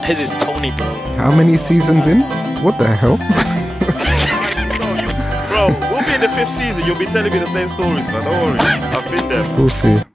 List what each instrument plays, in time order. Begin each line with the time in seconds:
Already playing: resonator guitar played with a steel bar D4, mandolin G5
0.05 upright bass G2, steel-string acoustic guitar G2, five-string banjo G3
0.19 five-string banjo D4
0.29 steel-string acoustic guitar D3 G3 B3 G4, mandolin B3 G4 D5 G5 A5, resonator guitar played with a steel bar D4, five-string banjo G4
0.44 five-string banjo B3, resonator guitar played with a steel bar E4, mandolin G5
0.55 upright bass D2, steel-string acoustic guitar D3, resonator guitar played with a steel bar B3, five-string banjo D4, mandolin D5
0.69 five-string banjo G4
0.79 steel-string acoustic guitar D3 G3 B3 G4, five-string banjo G3, mandolin B3 G4 D5 G5
0.94 resonator guitar played with a steel bar G3, five-string banjo G4, mandolin C5
1.05 upright bass C2, steel-string acoustic guitar C3, five-string banjo E3
1.29 steel-string acoustic guitar E3 G3 C4 E4, mandolin C4 E4 C5 G5, five-string banjo C4
1.43 steel-string acoustic guitar C4 E4, five-string banjo E4
1.55 upright bass G1, steel-string acoustic guitar G2, five-string banjo G3
1.69 five-string banjo G4
1.80 steel-string acoustic guitar E3 G3 C4 E4, mandolin C4 E4 C5 G5, five-string banjo E4, resonator guitar played with a steel bar E4
1.93 five-string banjo C4, steel-string acoustic guitar C4 E4, resonator guitar played with a steel bar E4, mandolin G5
2.05 upright bass C2, steel-string acoustic guitar C3, five-string banjo G3, resonator guitar played with a steel bar E4, mandolin A5
2.19 resonator guitar played with a steel bar E4, mandolin G5
2.29 steel-string acoustic guitar E3 A3 C4 E4, mandolin A3 E4 C5 G5, five-string banjo G4
2.44 resonator guitar played with a steel bar C4, steel-string acoustic guitar C4 E4, five-string banjo E4, mandolin E5
2.55 upright bass G1, steel-string acoustic guitar A2, resonator guitar played with a steel bar E4, five-string banjo G4, mandolin G5
2.69 five-string banjo C4
2.80 steel-string acoustic guitar G2, mandolin A3 E4 C5 G5, resonator guitar played with a steel bar E4, five-string banjo E4
2.95 five-string banjo G4
3.06 upright bass F2, steel-string acoustic guitar F2, five-string banjo C4, resonator guitar played with a steel bar C4, mandolin F5
3.20 five-string banjo F4, resonator guitar played with a steel bar F4, mandolin A5
3.30 steel-string acoustic guitar F3 A3 C4 F4, five-string banjo F3, mandolin C4 F4 C5 A5
3.45 five-string banjo C4, resonator guitar played with a steel bar E4, mandolin G5
3.55 upright bass C2, steel-string acoustic guitar B2, resonator guitar played with a steel bar C4, five-string banjo F4, mandolin F5
3.70 five-string banjo A3
3.80 steel-string acoustic guitar C3, resonator guitar played with a steel bar A3, mandolin C4 F4 C5 D5 A5, five-string banjo F4
3.94 resonator guitar played with a steel bar C4, five-string banjo G4, mandolin E5
4.06 upright bass D2, steel-string acoustic guitar D3, resonator guitar played with a steel bar D4, five-string banjo D4, mandolin F5
4.20 five-string banjo D4, resonator guitar played with a steel bar F4, mandolin A5
4.30 upright bass C2, steel-string acoustic guitar D3 A3 D4 F4, five-string banjo D3, mandolin A3 F4 D5 A5 C6, resonator guitar played with a steel bar A4
4.44 five-string banjo D4, steel-string acoustic guitar D4 F4, resonator guitar played with a steel bar G4, mandolin B5
4.56 upright bass B1, steel-string acoustic guitar A2, five-string banjo D4, resonator guitar played with a steel bar F4, mandolin A5
4.70 five-string banjo A3, resonator guitar played with a steel bar A4, mandolin C6
4.79 upright bass A1, steel-string acoustic guitar D3 A3 D4 F4, mandolin A3 F4 D5 A5 A#5 B5, five-string banjo D4, resonator guitar played with a steel bar F4
4.83 resonator guitar played with a steel bar F4
4.94 steel-string acoustic guitar D4 F4, resonator guitar played with a steel bar F4, five-string banjo G4, mandolin A5
5.05 upright bass G1, steel-string acoustic guitar G2, five-string banjo G3, resonator guitar played with a steel bar D4, mandolin G5
5.20 five-string banjo D4
5.30 steel-string acoustic guitar D3 G3 B3 G4, five-string banjo G3, mandolin B3 G4 D5 G5
5.44 five-string banjo B3, steel-string acoustic guitar B3 G4
5.56 upright bass D2, steel-string acoustic guitar A2, resonator guitar played with a steel bar D4, five-string banjo G4, mandolin G5
5.70 five-string banjo D4
5.81 steel-string acoustic guitar B2, mandolin B3 G4 D5 G5, resonator guitar played with a steel bar D4, five-string banjo G4
5.95 five-string banjo D4, resonator guitar played with a steel bar E4, mandolin G5
6.06 upright bass C2, steel-string acoustic guitar C3, five-string banjo C4, resonator guitar played with a steel bar E4, mandolin A5
6.20 five-string banjo E4, resonator guitar played with a steel bar E4, mandolin G5
6.31 steel-string acoustic guitar E3 G3 C4 E4, five-string banjo E3, mandolin C4 E4 C5 G5
6.45 five-string banjo C4, resonator guitar played with a steel bar C4, mandolin E5
6.56 upright bass G1, steel-string acoustic guitar G2, five-string banjo E4, resonator guitar played with a steel bar E4, mandolin G5
6.70 five-string banjo G3, resonator guitar played with a steel bar C5, mandolin E6
6.80 steel-string acoustic guitar E3 G3 C4 E4, mandolin C4 E4 C5 G5 C6, five-string banjo E4, resonator guitar played with a steel bar G4
6.95 steel-string acoustic guitar C4 E4, five-string banjo G4, resonator guitar played with a steel bar G4, mandolin B5
7.06 steel-string acoustic guitar F2, upright bass F2, five-string banjo A3, resonator guitar played with a steel bar F4, mandolin A5
7.20 five-string banjo C4, resonator guitar played with a steel bar F4, mandolin A5
7.30 steel-string acoustic guitar F3 A3 C4 F4, mandolin C4 F4 C5 A5 C6, five-string banjo F4, resonator guitar played with a steel bar A4
7.44 steel-string acoustic guitar C4 F4, resonator guitar played with a steel bar F4, five-string banjo G4, mandolin B5
7.56 steel-string acoustic guitar E2, upright bass E2, five-string banjo F4
7.70 five-string banjo G4
7.81 steel-string acoustic guitar F2, upright bass F2, five-string banjo A3, mandolin C4 F4 C5 G5 A5, resonator guitar played with a steel bar C4
7.96 five-string banjo C4, resonator guitar played with a steel bar E4, mandolin G5
8.06 upright bass G2, steel-string acoustic guitar G2, five-string banjo B3, resonator guitar played with a steel bar D4, mandolin A5
8.21 five-string banjo D4, resonator guitar played with a steel bar D4, mandolin G5
8.31 steel-string acoustic guitar D3 G3 B3 G4, five-string banjo D3, mandolin B3 G4 D5 G5
8.46 five-string banjo B3, steel-string acoustic guitar B3 G4, resonator guitar played with a steel bar C4, mandolin E5
8.57 upright bass D2, steel-string acoustic guitar A2, resonator guitar played with a steel bar B3, five-string banjo D4, mandolin D5
8.71 five-string banjo G3, resonator guitar played with a steel bar C4, mandolin E5
8.81 steel-string acoustic guitar B2, mandolin B3 G4 D5 F5 G5, five-string banjo D4, resonator guitar played with a steel bar D4
8.96 resonator guitar played with a steel bar E4, five-string banjo G4, mandolin G5
9.06 upright bass C2, steel-string acoustic guitar C3, resonator guitar played with a steel bar G3, five-string banjo C4, mandolin C5
9.20 five-string banjo E4
9.31 five-string banjo E3, steel-string acoustic guitar E3 G3 C4 E4, mandolin C4 E4 C5 G5
9.46 five-string banjo C4, steel-string acoustic guitar C4 E4
9.57 upright bass G1, steel-string acoustic guitar G2, five-string banjo E4
9.71 five-string banjo G3
9.82 steel-string acoustic guitar E3 G3 C4 E4, mandolin C4 E4 C5 G5, five-string banjo E4
9.96 five-string banjo G4, mandolin G5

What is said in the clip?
his is Tony, bro. How many That's seasons in? done. What the hell? Bro, you, bro, we'll be in the fifth season. You'll be telling me the same stories, man. Don't worry, I've been there, man. we'll see.